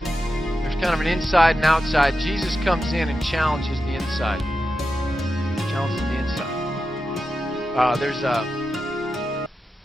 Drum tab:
HH |x-x-x-x-|x-x-x-x-|--------|
TB |--x---x-|--x---x-|--------|
SD |--o---o-|--o---o-|--------|
BD |---o----|o--o----|--------|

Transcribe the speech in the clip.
There's kind of an inside and outside. Jesus comes in and challenges the inside. Challenges the inside. Uh, there's a.